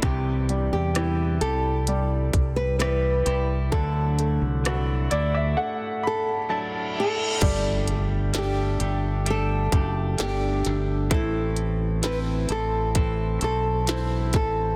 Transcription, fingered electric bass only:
\new Staff \with { instrumentName = "Fingered electric bass" } { \clef bass \time 4/4 \key g \major \tempo 4 = 65 c,8. e,8. c,4 c,4 c,8 | d,8. c,8. d,8 r2 | g,,4. g,,4 fis,,8 g,,8 g,,8 | a,,4. a,,4 b,,4 a,,8 | }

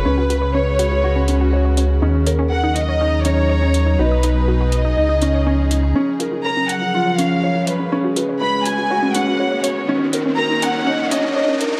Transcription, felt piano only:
\new Staff \with { instrumentName = "Felt piano" } { \time 4/4 \key des \mixolydian \tempo 4 = 122 des'8 ces''8 ces''8 r8 ges'8 des'8 des''8 r8 | des'8 bes'8 bes'8 r8 ees'8 des'8 des''8 r8 | dis'8 b'8 b'8 r8 ees'8 des'8 des'8 r8 | des'8 bes'8 bes'8 r8 f'8 des'8 des''8 r8 |
des'8 ces''8 ces''8 r8 ges'8 des'8 des''8 r8 | des'8 bes'8 bes'8 r8 ees'8 des'8 des''8 r8 | }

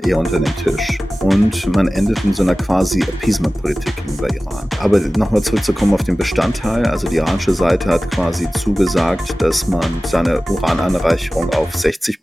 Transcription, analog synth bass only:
\new Staff \with { instrumentName = "Analog synth bass" } { \clef bass \time 4/4 \key f \phrygian \tempo 4 = 141 r16 f,,16 f,,16 f,,16 r16 f,16 f,,16 f,,16 r16 f,,16 f,,16 f,,16 r16 f,16 f,16 f,,16 | r16 ees,,16 f,,16 f,,16 r16 aes,,16 aes,,16 aes,,16 r16 aes,,16 aes,,16 aes,,16 r16 ges,,16 ges,,16 ges,,16 | r16 f,,16 f,,16 f,,16 r16 f,16 f,,16 f,,16 r16 f,,16 f,,16 f,,16 r16 f,16 f,16 f,,16 | r16 ees,,16 f,,16 f,,16 r16 aes,,16 aes,,16 aes,,16 r16 aes,,16 bes,,16 bes,,16 r16 ees,,16 ees,,16 ees,,16 |
r16 f,,16 f,,16 f,,16 r16 f,16 f,,16 f,,16 r16 f,,16 f,,16 f,,16 r16 f,16 f,16 f,,16 | r16 ees,,16 f,,16 f,,16 r16 aes,,16 aes,,16 aes,,16 r16 aes,,16 aes,,16 aes,,16 r16 ges,,16 ges,,16 ges,,16 | r16 f,,16 f,,16 f,,16 r16 f,16 f,,16 f,,16 r16 f,,16 f,,16 f,,16 r16 f,16 f,16 f,,16 | }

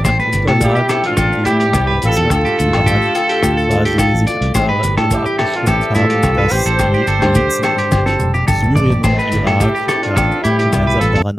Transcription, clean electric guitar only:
\new Staff \with { instrumentName = "Clean electric guitar" } { \time 4/4 \key a \minor \tempo 4 = 107 c''16 b'8 a'8 g'16 a'8 a'8 e'16 g'8 b'8 a'16~ | a'16 g'16 r8 g'8 a'16 g'8 a'8 g'16 a'8 d''8 | c''16 b'8 a'8 g'16 a'8 a'8 e'16 g'8 b'8 a'16~ | a'16 g'16 a'8 g'8 a'16 g'8 a'8 g'16 a'8 d''8 |
c''16 b'8 a'8 g'16 a'8 a'8 e'16 g'8 b'8 a'16 | }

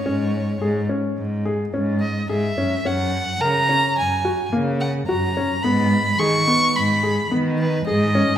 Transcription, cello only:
\new Staff \with { instrumentName = "Cello" } { \clef bass \time 5/4 \key cis \dorian \tempo 4 = 108 gis,4 gis,8 r8 gis,4 gis,4 gis,8 fis,8 | fis,4 cis8 r8 fis,4 cis4 fis,4 | gis,4 dis8 r8 gis,4 dis4 gis,4 | }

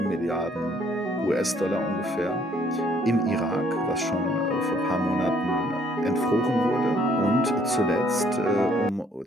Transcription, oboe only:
\new Staff \with { instrumentName = "Oboe" } { \time 3/4 \key b \major \tempo 4 = 121 r8 dis''4 dis''4 dis''8 | cis''8 cis''4 cis''4 cis''8 | r8 cis''4 cis''4 cis''8 | dis''8 dis''4 dis''4 dis''8 |
r8 dis''4 dis''8 e''8 e''8 | r8 dis''4 dis''8 cis''8 cis''8 | }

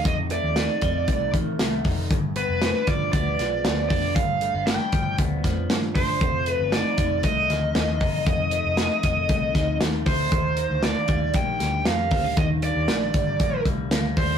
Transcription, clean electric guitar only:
\new Staff \with { instrumentName = "Clean electric guitar" } { \time 4/4 \key f \mixolydian \tempo 4 = 117 <f, ees a ees'>8 a8 ees'8 ees8 a8 ees8 a8 ees'8 | g,8 b8 c'16 d'16 f8 b8 f8 b8 d'8 | g,8 a16 b16 d'8 f8 b8 f4 d'8 | f,8 a8 ees'8 ees8 a8 ees8 a8 ees'8 |
f,8 a8 ees'8 ees8 a8 ees8 a8 ees'8 | ees8 bes8 d'8 g8 bes8 g8 bes8 c'16 d'16 | ees8 bes8 d'8 g8 bes8 g8 bes8 d'8 | }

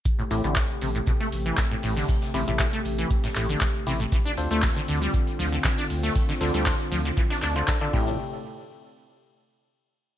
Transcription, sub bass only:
\new Staff \with { instrumentName = "Sub bass" } { \clef bass \time 4/4 \key a \minor \tempo 4 = 118 r8 a,,16 a,,8 r16 a,,8 r8 a,,8 r8 a,,8 | r8 a,,16 a,,8 r16 a,,8 r8 a,,8 r8 a,,8 | r8 d,16 d,8 r16 d,8 r8 d,8 r8 d,8 | r8 d,16 d,8 r16 d,8 r8 d,8 r8 a,,8 |
r1 | }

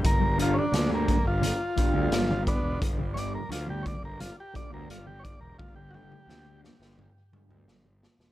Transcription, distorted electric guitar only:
\new Staff \with { instrumentName = "Distorted electric guitar" } { \clef bass \time 4/4 \key c \major \tempo 4 = 86 r8 <g, d g>16 r8 <g, d g>16 r4 <g, d g>16 <g, d g>16 r4 | r8 <g, d g>16 r8 <g, d g>16 r4 <g, d g>16 <g, d g>16 r4 | r8 <g, d g>16 r8 <g, d g>16 r4 <g, d g>16 <g, d g>16 r4 | }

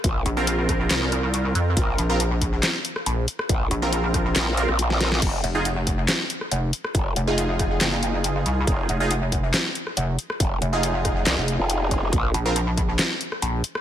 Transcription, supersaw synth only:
\new Staff \with { instrumentName = "Supersaw synth" } { \time 4/4 \key f \phrygian \tempo 4 = 139 r8. <c' f' bes'>2.~ <c' f' bes'>16~ | <c' f' bes'>8. <c' f' bes'>16 r2. | r8. <c' f' bes'>4.~ <c' f' bes'>16 <c' f' bes'>16 r4 r16 | r8. <ees' f' aes'>16 r2. |
r8. <ees' f' aes'>2.~ <ees' f' aes'>16~ | <ees' f' aes'>8. <ees' f' aes'>16 r2. | r8. <ees' f' aes'>2.~ <ees' f' aes'>16 | r8. <c' f' bes'>16 r2. | }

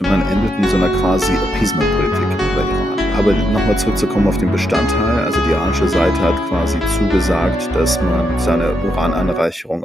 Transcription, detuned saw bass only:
\new Staff \with { instrumentName = "Detuned saw bass" } { \clef bass \time 4/4 \key fis \minor \tempo 4 = 102 fis,,8 fis,,8 fis,,8 fis,,8 fis,,8 fis,,8 fis,,8 fis,8 | fis,,8 fis,,8 fis,,8 fis,,8 fis,,8 fis,,8 fis,,8 fis,8 | cis,8 cis,8 cis,8 cis,8 cis,8 cis,8 cis,8 gis,,8 | b,,8 b,,8 b,,8 b,,8 b,,8 fis,,8 fis,,8 fis,,8 | }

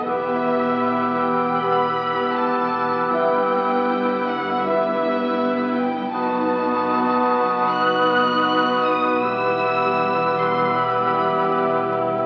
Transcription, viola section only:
\new Staff \with { instrumentName = "Viola section" } { \time 4/4 \key e \minor \tempo 4 = 78 <b e'>2 <b e'>2 | <b e'>2 <b e'>2 | <b dis'>2 <b dis'>2 | <g e'>2 <g e'>2 | }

